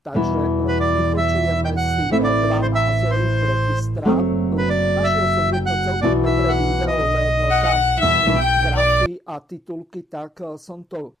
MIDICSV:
0, 0, Header, 1, 5, 480
1, 0, Start_track
1, 0, Key_signature, 1, "minor"
1, 0, Tempo, 490196
1, 141, Time_signature, 4, 2, 24, 8
1, 6380, Tempo, 497100
1, 8836, End_track
2, 0, Start_track
2, 0, Title_t, "Violin"
2, 0, Program_c, 0, 40
2, 7334, Note_on_c, 0, 78, 65
2, 7452, Note_off_c, 0, 78, 0
2, 7458, Note_on_c, 0, 78, 66
2, 7798, Note_off_c, 0, 78, 0
2, 7809, Note_on_c, 0, 76, 68
2, 8152, Note_off_c, 0, 76, 0
2, 8172, Note_on_c, 0, 79, 64
2, 8511, Note_off_c, 0, 79, 0
2, 8546, Note_on_c, 0, 74, 61
2, 8836, Note_off_c, 0, 74, 0
2, 8836, End_track
3, 0, Start_track
3, 0, Title_t, "Bandoneon"
3, 0, Program_c, 1, 23
3, 665, Note_on_c, 1, 71, 58
3, 767, Note_off_c, 1, 71, 0
3, 785, Note_on_c, 1, 74, 58
3, 1100, Note_off_c, 1, 74, 0
3, 1148, Note_on_c, 1, 76, 69
3, 1572, Note_off_c, 1, 76, 0
3, 1614, Note_on_c, 1, 79, 69
3, 1660, Note_off_c, 1, 79, 0
3, 1732, Note_on_c, 1, 78, 67
3, 2052, Note_off_c, 1, 78, 0
3, 2079, Note_on_c, 1, 76, 67
3, 2129, Note_off_c, 1, 76, 0
3, 2192, Note_on_c, 1, 74, 64
3, 2520, Note_off_c, 1, 74, 0
3, 2565, Note_on_c, 1, 72, 58
3, 2613, Note_off_c, 1, 72, 0
3, 2691, Note_on_c, 1, 76, 70
3, 3040, Note_on_c, 1, 72, 58
3, 3044, Note_off_c, 1, 76, 0
3, 3710, Note_off_c, 1, 72, 0
3, 4482, Note_on_c, 1, 71, 66
3, 4594, Note_off_c, 1, 71, 0
3, 4597, Note_on_c, 1, 74, 72
3, 4935, Note_on_c, 1, 76, 82
3, 4958, Note_off_c, 1, 74, 0
3, 5383, Note_off_c, 1, 76, 0
3, 5414, Note_on_c, 1, 79, 74
3, 5469, Note_off_c, 1, 79, 0
3, 5541, Note_on_c, 1, 78, 73
3, 5875, Note_off_c, 1, 78, 0
3, 5890, Note_on_c, 1, 74, 79
3, 5999, Note_off_c, 1, 74, 0
3, 6129, Note_on_c, 1, 76, 70
3, 6352, Note_on_c, 1, 78, 79
3, 6382, Note_off_c, 1, 76, 0
3, 6699, Note_off_c, 1, 78, 0
3, 6727, Note_on_c, 1, 75, 65
3, 7344, Note_on_c, 1, 78, 72
3, 7456, Note_off_c, 1, 78, 0
3, 7470, Note_on_c, 1, 78, 73
3, 7542, Note_off_c, 1, 75, 0
3, 7804, Note_off_c, 1, 78, 0
3, 7826, Note_on_c, 1, 76, 81
3, 8197, Note_off_c, 1, 76, 0
3, 8200, Note_on_c, 1, 79, 78
3, 8526, Note_off_c, 1, 79, 0
3, 8561, Note_on_c, 1, 74, 84
3, 8836, Note_off_c, 1, 74, 0
3, 8836, End_track
4, 0, Start_track
4, 0, Title_t, "Nylon-string guitar"
4, 0, Program_c, 2, 24
4, 138, Note_on_c, 2, 47, 49
4, 146, Note_on_c, 2, 52, 54
4, 153, Note_on_c, 2, 55, 57
4, 156, Note_on_c, 2, 59, 61
4, 160, Note_on_c, 2, 64, 54
4, 2044, Note_off_c, 2, 52, 0
4, 2050, Note_off_c, 2, 47, 0
4, 2056, Note_on_c, 2, 52, 56
4, 2058, Note_off_c, 2, 55, 0
4, 2059, Note_off_c, 2, 59, 0
4, 2061, Note_off_c, 2, 64, 0
4, 2070, Note_on_c, 2, 57, 56
4, 2075, Note_on_c, 2, 60, 57
4, 2078, Note_on_c, 2, 64, 58
4, 3958, Note_off_c, 2, 57, 0
4, 3965, Note_off_c, 2, 52, 0
4, 3969, Note_on_c, 2, 54, 58
4, 3970, Note_on_c, 2, 57, 61
4, 3972, Note_off_c, 2, 60, 0
4, 3976, Note_off_c, 2, 64, 0
4, 3984, Note_on_c, 2, 60, 60
4, 3988, Note_on_c, 2, 66, 68
4, 5885, Note_off_c, 2, 54, 0
4, 5886, Note_off_c, 2, 57, 0
4, 5892, Note_off_c, 2, 60, 0
4, 5892, Note_on_c, 2, 47, 58
4, 5895, Note_off_c, 2, 66, 0
4, 5902, Note_on_c, 2, 52, 62
4, 5904, Note_on_c, 2, 59, 66
4, 5913, Note_on_c, 2, 64, 67
4, 5918, Note_on_c, 2, 66, 76
4, 6847, Note_off_c, 2, 47, 0
4, 6851, Note_off_c, 2, 52, 0
4, 6852, Note_off_c, 2, 59, 0
4, 6857, Note_off_c, 2, 64, 0
4, 6859, Note_off_c, 2, 66, 0
4, 7832, Note_on_c, 2, 47, 47
4, 7832, Note_on_c, 2, 55, 50
4, 7834, Note_on_c, 2, 52, 50
4, 7838, Note_on_c, 2, 64, 52
4, 7842, Note_on_c, 2, 59, 53
4, 7995, Note_off_c, 2, 47, 0
4, 7995, Note_off_c, 2, 55, 0
4, 7997, Note_off_c, 2, 52, 0
4, 7998, Note_off_c, 2, 64, 0
4, 8000, Note_off_c, 2, 59, 0
4, 8063, Note_on_c, 2, 47, 60
4, 8065, Note_on_c, 2, 55, 59
4, 8068, Note_on_c, 2, 52, 62
4, 8070, Note_on_c, 2, 64, 68
4, 8071, Note_on_c, 2, 59, 67
4, 8152, Note_off_c, 2, 47, 0
4, 8153, Note_off_c, 2, 55, 0
4, 8155, Note_off_c, 2, 52, 0
4, 8156, Note_off_c, 2, 59, 0
4, 8156, Note_off_c, 2, 64, 0
4, 8836, End_track
5, 0, Start_track
5, 0, Title_t, "Double bass"
5, 0, Program_c, 3, 43
5, 138, Note_on_c, 3, 40, 57
5, 1963, Note_off_c, 3, 40, 0
5, 2057, Note_on_c, 3, 33, 59
5, 3879, Note_off_c, 3, 33, 0
5, 3975, Note_on_c, 3, 30, 58
5, 5802, Note_off_c, 3, 30, 0
5, 5904, Note_on_c, 3, 35, 62
5, 6814, Note_off_c, 3, 35, 0
5, 6865, Note_on_c, 3, 35, 59
5, 7782, Note_off_c, 3, 35, 0
5, 7830, Note_on_c, 3, 40, 50
5, 8030, Note_off_c, 3, 40, 0
5, 8058, Note_on_c, 3, 35, 79
5, 8836, Note_off_c, 3, 35, 0
5, 8836, End_track
0, 0, End_of_file